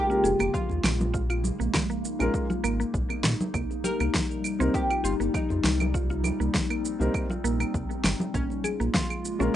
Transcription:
Already playing: ambient pad C#3 G#3 A#3 F4, oud G4
0.09 felt piano G#3 A#3 C#4 F4 A#4, synth pluck F4, shaker
0.24 analog synth bass F1, synth pluck G#4, high conga, shaker
0.39 analog synth bass F1, synth pluck A#3, muted conga, claves, shaker
0.54 synth pluck F3, oud F4, kick, shaker
0.70 analog synth bass D#2, muted conga, shaker
0.84 analog synth bass A#1, snare, high conga, claves, shaker
1.00 muted conga, high conga, low conga, shaker
1.14 ambient pad D#4, synth pluck F4, kick, shaker
1.30 synth pluck F4, muted conga, claves, shaker
1.44 low conga, shaker
1.60 analog synth bass A#1, synth pluck A#3, high conga, shaker
1.74 synth pluck F3, kick, snare, claves, shaker
1.90 synth pluck A#3, shaker
2.04 high conga, shaker
2.19 analog synth bass A#1, felt piano G#3 A#3 C#4 F4 A#4, muted conga, claves, shaker
2.34 kick, shaker
2.50 synth pluck F4, low conga, shaker
2.64 analog synth bass G#1, synth pluck A#3, claves, shaker
2.80 synth pluck A#3, shaker
2.94 analog synth bass A#1, kick, shaker
3.10 high conga, claves, shaker
3.24 analog synth bass A#2, snare, high conga, shaker
3.41 low conga, shaker
3.54 analog synth bass C2, ambient pad C3 G3, synth pluck A#3, kick, claves, shaker
3.71 muted conga, shaker
3.84 synth pluck G4, oud A#4, low conga, shaker
4.00 analog synth bass C2, synth pluck A#3, high conga, claves, shaker
4.14 synth pluck F3, kick, snare, shaker
4.31 shaker
4.43 high conga, claves, shaker
4.59 analog synth bass C2, felt piano G3 A#3 C4 D#4 A#4, synth pluck C4, muted conga, shaker
4.74 synth pluck D#4, oud G4, kick, shaker
4.90 synth pluck F4, claves, shaker
5.04 analog synth bass G1, oud F4, synth pluck G4, high conga, shaker
5.20 analog synth bass G1, synth pluck A#3, muted conga, shaker
5.34 synth pluck F3, oud D#4, kick, claves, shaker
5.50 analog synth bass F2, muted conga, shaker
5.64 analog synth bass C2, snare, high conga, shaker
5.80 muted conga, high conga, low conga, claves, shaker
5.94 ambient pad C4, synth pluck F4, kick, shaker
6.10 synth pluck F4, muted conga, shaker
6.24 low conga, claves, shaker
6.40 analog synth bass C2, synth pluck A#3, high conga, shaker
6.54 synth pluck F3, kick, snare, shaker
6.70 synth pluck A#3, claves, shaker
6.84 high conga, shaker
6.99 analog synth bass C2, felt piano G3 A#3 C4 D#4 A#4, muted conga, shaker
7.14 kick, claves, shaker
7.30 synth pluck F4, low conga, shaker
7.44 analog synth bass A#1, synth pluck A#3, shaker
7.60 synth pluck A#3, claves, shaker
7.74 analog synth bass C2, kick, shaker
7.91 high conga, shaker
8.04 analog synth bass G1, snare, high conga, claves, shaker
8.20 low conga, shaker
8.34 analog synth bass A#1, ambient pad C#3 G#3 A#3 F4, synth pluck A#3, oud C#4, kick, shaker
8.50 muted conga, shaker
8.64 synth pluck G#4, low conga, claves, shaker
8.80 analog synth bass A#1, synth pluck A#3, high conga, shaker
8.94 synth pluck F3, oud F4, kick, snare, shaker
9.10 claves, shaker
9.25 high conga, shaker
9.39 analog synth bass A#1, felt piano G#3 A#3 C#4 F4 A#4, synth pluck C#4, muted conga, shaker

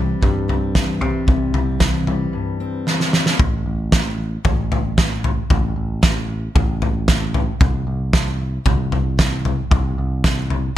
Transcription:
Already playing: picked electric bass C2, steel-string acoustic guitar E3 G3 C4
0.21 steel-string acoustic guitar G2, picked electric bass G2, kick, floor tom
0.48 steel-string acoustic guitar C4, floor tom
0.75 steel-string acoustic guitar E3, kick, snare, floor tom
1.01 picked electric bass C3, steel-string acoustic guitar G3, floor tom
1.27 picked electric bass C2, steel-string acoustic guitar C3, kick, floor tom
1.54 picked electric bass C2, steel-string acoustic guitar C4, floor tom
1.80 steel-string acoustic guitar E3, kick, snare, floor tom
2.07 steel-string acoustic guitar G3, floor tom
2.33 steel-string acoustic guitar G2
2.60 steel-string acoustic guitar C4
2.87 steel-string acoustic guitar E3, snare
3.00 snare
3.13 steel-string acoustic guitar G3, snare
3.26 snare
3.39 picked electric bass A1, kick, floor tom
3.66 picked electric bass A1
3.92 kick, snare
4.45 picked electric bass A1, kick, floor tom
4.72 floor tom
4.98 kick, snare
5.24 floor tom
5.50 picked electric bass A1, kick, floor tom
5.76 picked electric bass A1
6.03 kick, snare
6.55 picked electric bass A1, kick, floor tom
6.82 floor tom
7.08 kick, snare
7.34 floor tom
7.61 picked electric bass C2, kick, floor tom
7.87 picked electric bass C2
8.13 kick, snare
8.66 picked electric bass C2, kick, floor tom
8.92 floor tom
9.19 kick, snare
9.45 floor tom
9.71 picked electric bass C2, kick, floor tom
9.98 picked electric bass C2
10.24 kick, snare
10.50 floor tom

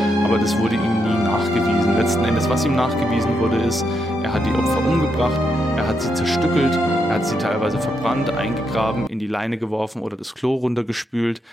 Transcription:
Already playing: double bass section F2, grand piano F2, bassoon F3, trombone section F3 C#4, cello section G#3, clarinet C#4, french horn section G#4, viola section G#5, violin section G#5 A#5, oboe G#5, flute section G#5
0.00 grand piano G#3 C#4 F4
0.25 grand piano G#3 C#4 F4, violin section C6
0.53 grand piano G#3 C#4 F4
0.64 cello section G3, french horn section G4, oboe G5, violin section G5 C#6, viola section G5
0.79 grand piano G#3 C#4 F4
1.04 double bass section F2, grand piano F2, cello section F3, bassoon G3, trombone section G3 B3, clarinet B3, french horn section F4, oboe F5, violin section F5 D6, viola section F5, flute section G5
1.33 grand piano G3 B3 G4
1.46 violin section D6
1.60 grand piano G3 B3 G4
1.87 grand piano G3 B3 G4
2.14 grand piano G3 B3 G4
2.26 cello section D#3, french horn section D#4, oboe D#5, violin section D#5, viola section D#5
2.40 grand piano G3 B3 G4
2.67 grand piano F2, cello section D3, trombone section G3 B3, french horn section D4, oboe D5, violin section D5 B5, viola section D5
2.96 grand piano G3 B3 G4
3.10 violin section C6
3.24 grand piano G3 B3 G4
3.50 grand piano G3 B3 G4, violin section D6
3.80 grand piano G3 B3 G4
4.08 grand piano G3 B3 G4
4.33 double bass section D#2, grand piano D#2, cello section C3, trombone section G3 C4, clarinet C4, french horn section C4, viola section C5, oboe C5, violin section C5 D#6
4.62 grand piano G3 C4 G4
4.89 grand piano G3 C4 G4
5.15 cello section D#3, grand piano G3 C4 G4, trombone section G3 C4, french horn section D#4, viola section D#5, oboe D#5, violin section D#5 C6
5.43 grand piano G3 C4 G4
5.57 violin section A#5
5.73 grand piano G3 C4 G4
5.99 double bass section F2, grand piano F2, bassoon F3, cello section F3, trombone section F3 C4, french horn section F4, oboe F5, viola section F5, violin section F5 G#5, flute section G#5
6.28 grand piano G#3 C4 F4
6.43 violin section C6
6.57 grand piano G#3 C4 F4
6.85 double bass section G2, grand piano G2, bassoon D3, trombone section D3 B3, clarinet B3, flute section G5, violin section B5
7.14 grand piano G3 B3 D4
7.29 cello section D3, french horn section D4, oboe D5, viola section D5, violin section D5 G5
7.44 grand piano G3 B3 D4
7.74 grand piano C2, double bass section C2, cello section D3, bassoon D#3, trombone section D#3 C4, clarinet C4, french horn section D4, viola section D5, oboe D5, violin section D5 G5
8.06 grand piano G3 C4 D#4
8.38 grand piano G3 C4 D#4
8.68 cello section C3, trombone section D#3 C4, grand piano G3 C4 D#4, french horn section C4, oboe C5, viola section C5, violin section C5
9.00 grand piano G3 C4 D#4

